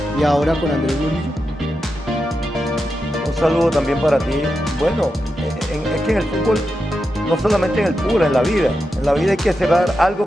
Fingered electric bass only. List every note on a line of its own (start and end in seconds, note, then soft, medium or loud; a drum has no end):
0.00 0.10 G#1 medium
0.19 0.34 E2 medium
0.42 0.57 D#2 loud
0.66 0.89 D#2 medium
1.13 1.28 D#2 medium
1.37 1.52 D2 loud
1.60 1.75 D#2 loud
2.08 2.23 D2 loud
2.31 2.46 D2 loud
2.55 2.77 D2 loud
3.02 3.17 D2 medium
3.37 3.45 F2 medium
3.49 3.57 D2 medium
3.61 3.69 C2 medium
3.73 3.80 D2 medium
3.97 4.04 C2 medium
4.08 4.16 D2 medium
4.20 4.35 D#2 loud
4.44 4.66 D#2 loud
4.91 5.06 D#2 medium
5.15 5.30 D2 medium
5.38 5.53 D#2 medium
5.86 6.01 G#1 loud
6.09 6.24 G#1 loud
6.33 6.55 G#1 medium
6.80 6.95 G#1 medium
7.04 muted fingered electric bass stroke soft
7.15 7.23 G#2 medium
7.39 7.47 A#1 medium
7.51 7.66 G#1 medium
7.74 7.90 E2 medium
7.98 8.13 D#2 loud
8.22 8.44 D#2 medium
8.69 8.84 D#2 loud
8.93 9.08 D2 medium
9.16 9.31 D#2 medium
9.63 9.78 D2 loud